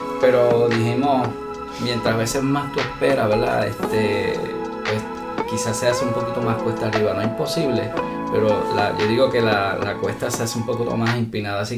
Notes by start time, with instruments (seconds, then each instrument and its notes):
Already playing: 808-style bass C#2, synth keys E3 G#3 B3 C#4 G#4, clean electric guitar B4, string section B4 G#5 C#6 E6
0.20 clean electric guitar G#4, closed hi-hat
0.50 808-style bass C#3, kick, closed hi-hat
0.72 808-style bass G#2, clap, closed hi-hat
1.03 closed hi-hat
1.24 808-style bass C#2, string section B5, kick, closed hi-hat
1.54 closed hi-hat
1.76 closed hi-hat
2.06 808-style bass C#3, kick, closed hi-hat
2.28 closed hi-hat
2.79 clap, closed hi-hat
3.10 808-style bass C#2, kick, closed hi-hat
3.32 clean electric guitar G#4, closed hi-hat
3.47 closed hi-hat
3.61 808-style bass G#2, closed hi-hat
3.72 closed hi-hat
3.79 808-style bass F#1, synth keys F#3 G#3, string section A4, kick, closed hi-hat
3.84 synth keys B3 E4, clean electric guitar A4
3.88 synth keys A3 G#5
4.13 closed hi-hat
4.34 closed hi-hat
4.65 closed hi-hat
4.87 clap, closed hi-hat
5.17 closed hi-hat
5.38 808-style bass F#1, clean electric guitar B4, kick, closed hi-hat
5.69 closed hi-hat
5.90 clean electric guitar C#5, closed hi-hat
6.20 closed hi-hat
6.40 synth keys F#3 A3 B3 E4, closed hi-hat
6.45 synth keys A4
6.59 closed hi-hat
6.66 clean electric guitar B4
6.77 closed hi-hat
6.93 clean electric guitar E5, clap, closed hi-hat
7.24 808-style bass F#1, kick, closed hi-hat
7.46 closed hi-hat
7.76 closed hi-hat
7.93 808-style bass A1, synth keys E3 A3, string section C#6, kick, closed hi-hat
7.98 synth keys B3 C#4, clean electric guitar B4
8.03 synth keys G#5
8.27 closed hi-hat
8.49 clean electric guitar A4, closed hi-hat
8.79 808-style bass G#1, kick, closed hi-hat
9.00 808-style bass E2, clap, closed hi-hat
9.31 closed hi-hat
9.52 808-style bass A2, kick, closed hi-hat
9.82 kick, closed hi-hat
10.04 closed hi-hat
10.34 808-style bass A1, kick, closed hi-hat
10.56 closed hi-hat
10.73 closed hi-hat
10.90 closed hi-hat
11.07 clap, closed hi-hat